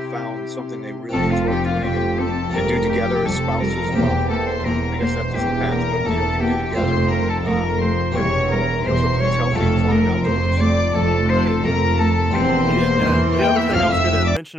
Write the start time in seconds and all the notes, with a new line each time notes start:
Already playing: C3 C4 E4 G4 C6
1.09 F2 C4 F4 A4 A5
1.13 F1 F2 C4 A4
1.31 F4 F5
1.48 C4 G4 G5
1.65 F4 F5
1.83 F1 F2 C4 G4 G5
2.18 C4 A4 A5
2.50 F2 A#3 D4 G4
2.54 F1 F2 G3 A#4 A#5
2.89 G3 G4 G5
3.24 F1 F2 G3 A4 A5
3.60 G3 A#4 A#5
3.91 E2 A#3 C4 G4
3.95 E1 E2 A#3 G4 G5
4.30 A#3 A4 A5
4.47 C5 C6
4.64 E1 E2 A#3 A#4 A#5
5.00 A#3 C5 C6
5.35 E1 E2 A#3 G4 G5
5.70 A#3 A#4 A#5
6.05 E1 E2 A#3 A4 A5
6.40 A#3 G4 G5
6.72 A3 C4 F4 C5 C6
6.76 F1 F2 A3
7.11 A3 A#4 A#5
7.29 A4 A5
7.45 F1 F2 A3 A#4 A#5
7.80 A3 C5 C6
8.11 A#3 G4
8.16 E1 E2 G3 C#5 C#6
8.50 G3 A#4 A#5
8.85 E1 E2 G3 C5 C6
9.20 G3 C#5 C#6
9.51 F1 A3 C4 F4 A5
9.55 F2 A3 A4
9.89 A3 A#4 A#5
10.24 F1 F2 A3 C5 C6
10.59 A3 D5 D6
10.94 F1 F2 A3 A4 A5
11.29 A3 C5 C6
11.47 A4 A5
11.63 F1 F2 A3 A#4 A#5
11.99 A3 A4 A5
12.30 E1 E2 A#3 C4 G4 C6
12.35 C5
12.69 A#3
13.03 E2 E3
13.39 G5 G6
13.56 E5 E6
13.70 A3 C4 F4 F6
13.74 F1 F2 A3 F5
13.91 E5 E6
14.27 D5 D6